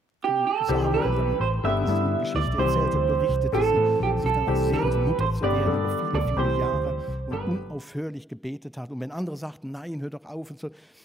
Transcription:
0.24 G4
0.47 A4
0.68 C2 E3 G3 C4 G4
0.94 B4
1.05 B1
1.40 A1 C5
1.63 G1 D3 G3 B3 G4 E5
1.87 G2 D3 G3 B3 E4
2.35 D2 D5
2.46 B1
2.58 C2 D#3 G3 C4 G4 C5
2.64 E3
2.93 D2
3.29 C2
3.52 A1 E3 A3 C4 A4
3.76 A2 E3 A3 B3 A4
3.82 C4
4.00 A#1 G4
4.24 B1 A4
4.47 C2 E3 G3 C4 G4
4.74 B4
4.83 B1
5.18 A1 C5
5.42 G1 D3 G3 B3 G4 D5
5.66 G2 D3 G3 B3 A4
6.13 D2 D5
6.25 B1
6.36 C2 E3 G3 C4 G4 C5
6.72 D2
7.08 C2
7.31 G1 D3 G3 B3 G4 B4
7.43 G2
7.54 G1 D3 G3 B3 G4
7.67 B1
7.91 G1
8.03 G2

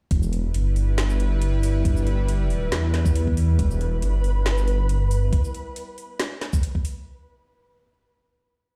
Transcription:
0.11 E1 G3 E4 B4, kick, closed hi-hat
0.23 shaker
0.33 closed hi-hat
0.54 G1, closed hi-hat
0.76 open hi-hat
0.98 snare, closed hi-hat
1.10 shaker
1.20 closed hi-hat
1.42 closed hi-hat
1.63 open hi-hat, shaker
1.85 G1, kick, closed hi-hat
1.97 shaker
2.07 closed hi-hat
2.28 closed hi-hat
2.50 open hi-hat
2.72 E2, snare, closed hi-hat
2.94 snare, closed hi-hat
3.06 kick, shaker
3.16 closed hi-hat
3.27 kick
3.37 open hi-hat
3.59 E1 B4, kick, closed hi-hat
3.71 shaker
3.81 closed hi-hat
4.02 G1, closed hi-hat
4.24 open hi-hat
4.46 snare, closed hi-hat
4.58 shaker
4.68 closed hi-hat
4.89 closed hi-hat
5.11 open hi-hat, shaker
5.33 kick, closed hi-hat
5.44 shaker
5.54 closed hi-hat
5.76 closed hi-hat
5.98 open hi-hat
6.20 snare, closed hi-hat
6.41 snare, closed hi-hat
6.53 kick, shaker
6.63 closed hi-hat
6.75 kick
6.85 open hi-hat

